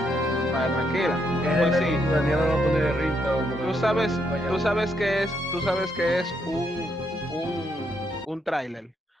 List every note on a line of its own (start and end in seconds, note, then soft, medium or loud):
0.00 0.28 G3 medium
0.00 0.51 G4 medium
0.00 0.93 G4 medium
0.00 0.93 G5 medium
0.06 0.95 E1 medium
0.06 0.96 E2 medium
0.06 0.99 E3 medium
0.06 0.81 G3 medium
0.06 1.84 C4 medium
0.06 1.85 C4 medium
0.06 0.51 E4 medium
0.06 0.51 C5 medium
0.06 0.51 C5 loud
0.06 0.51 C5 medium
0.30 0.74 G3 medium
0.52 0.99 G4 medium
0.52 0.98 G4 medium
0.52 0.96 A#4 loud
0.52 0.96 A#4 medium
0.52 0.98 A#4 medium
0.75 0.99 G3 medium
0.97 1.89 F1 medium
0.97 1.89 F2 medium
0.97 1.87 C3 medium
0.97 2.82 F3 medium
0.97 1.87 G#3 medium
0.97 1.43 F4 medium
0.97 1.87 F4 medium
0.97 2.76 F4 medium
0.97 1.42 G#4 medium
0.97 1.43 G#4 medium
0.97 1.42 G#4 medium
0.97 1.85 G#5 medium
1.20 1.65 F4 medium
1.42 1.87 C4 medium
1.42 1.91 C5 medium
1.42 1.90 D#5 loud
1.42 1.88 D#5 loud
1.66 2.33 F4 medium
1.88 2.78 C#2 medium
1.88 2.82 C#3 medium
1.88 2.76 C#3 medium
1.88 2.76 F3 medium
1.88 2.76 A#3 medium
1.88 2.35 C#4 medium
1.88 2.76 F4 medium
1.88 2.34 C#5 medium
1.88 2.33 C#5 medium
1.88 2.35 C#5 medium
1.88 2.76 A#5 medium
2.11 2.56 A#3 medium
2.33 2.81 F4 medium
2.33 2.82 F4 medium
2.33 2.80 C5 medium
2.33 2.79 C5 medium
2.79 3.73 C2 medium
2.79 3.75 C3 medium
2.79 3.71 C3 medium
2.79 3.73 G3 medium
2.79 5.37 C4 medium
2.79 3.71 C4 medium
2.79 3.69 E4 medium
2.79 3.73 E4 medium
2.79 3.12 G4 medium
2.79 3.48 A#4 medium
2.79 3.49 A#4 medium
2.79 3.48 A#4 medium
2.79 3.69 G5 medium
3.03 3.47 C4 medium
3.25 3.75 E4 medium
3.25 3.72 G4 medium
3.48 4.66 C4 medium
3.48 3.72 G4 medium
3.48 3.73 G4 medium
3.72 5.37 F1 medium
3.72 5.38 F2 medium
3.72 5.35 C3 medium
3.72 5.60 F3 medium
3.72 5.35 G#3 medium
3.72 5.35 C4 medium
3.72 5.35 F4 medium
3.72 5.38 F4 medium
3.72 5.11 F4 medium
3.72 5.34 G#4 medium
3.72 5.10 G#5 medium
3.96 4.43 F4 soft
4.44 4.90 F4 soft
4.68 6.52 C4 soft
4.91 5.37 F4 soft
5.14 7.46 G#4 soft
5.14 5.58 C#5 medium
5.14 5.58 C#6 medium
5.38 5.76 F4 soft
5.61 5.66 F1 medium
5.61 5.66 F2 medium
5.61 7.46 F3 soft
5.61 5.66 C4 medium
5.61 5.66 G#4 medium
5.61 6.07 C5 medium
5.61 6.07 C6 medium
5.73 5.78 F2 soft
5.73 5.77 C4 soft
5.73 6.66 F4 soft
5.73 5.78 G#4 soft
5.96 6.01 F2 medium
5.96 6.01 C4 medium
5.96 6.01 G#4 medium
6.07 6.12 F1 soft
6.07 6.12 F2 soft
6.07 6.12 C4 soft
6.07 6.12 G#4 soft
6.07 6.53 A#4 soft
6.07 6.36 F5 soft
6.07 6.53 A#5 medium
6.19 6.24 F2 soft
6.19 6.23 G#3 soft
6.19 6.23 F4 soft
6.30 6.35 F1 soft
6.30 6.35 F2 medium
6.30 6.34 C4 medium
6.30 6.34 G#4 soft
6.38 6.45 C4 soft
6.38 6.45 G#4 soft
6.38 6.97 F5 soft
6.42 6.47 F2 soft
6.53 6.58 F1 medium
6.53 6.58 F2 medium
6.53 6.57 C4 soft
6.53 7.57 C4 soft
6.53 6.57 G#4 soft
6.53 6.98 G#4 medium
6.53 6.98 G#5 medium
6.68 7.46 F4 soft
6.75 6.80 F1 soft
6.75 6.81 F2 soft
6.75 6.80 G#3 soft
6.75 6.80 F4 soft
6.83 6.91 C4 medium
6.83 7.88 C5 soft
6.87 6.92 F2 medium
6.87 6.92 G#4 medium
6.98 7.03 F1 soft
6.98 7.04 F2 soft
6.98 7.03 C4 soft
6.98 7.03 G#4 soft
6.98 7.44 G#4 medium
6.98 7.27 F5 soft
6.98 7.44 G#5 medium
7.10 7.15 F2 soft
7.10 7.15 G#3 soft
7.10 7.15 F4 soft
7.10 7.46 G#5 soft
7.21 7.26 F1 medium
7.21 7.26 F2 medium
7.21 7.26 C4 medium
7.21 7.26 G#4 soft
7.28 7.46 F5 soft
7.43 7.49 G1 medium
7.43 8.25 G2 soft
7.43 7.49 G2 medium
7.43 7.48 C4 medium
7.43 7.48 E4 medium
7.43 8.11 G4 medium
7.43 8.12 G5 medium
7.56 7.61 G2 soft
7.56 7.60 C4 soft
7.56 8.25 C4 soft
7.56 7.60 E4 soft
7.74 7.82 C4 soft
7.74 7.82 E4 medium
7.74 8.25 A#4 soft
7.79 7.83 G2 medium
7.89 7.94 G1 soft
7.89 7.94 G2 soft
7.89 7.93 C4 soft
7.89 7.94 E4 soft
7.89 8.18 C5 soft
8.00 8.06 G2 soft
8.00 8.05 A#3 soft
8.00 8.05 C4 soft
8.04 8.25 E5 soft
8.11 8.17 G1 medium
8.11 8.17 G2 medium
8.11 8.16 C4 soft
8.11 8.16 E4 medium
8.11 8.25 A#4 soft
8.11 8.25 A#5 medium
8.19 8.25 C5 soft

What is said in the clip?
Vaya, tranquila. Ese Pues sí. tú, Daniela lo va a poner de ringtone. Tú no- sabes, tú sabes que es, tú sabes que es un, un, un tráiler.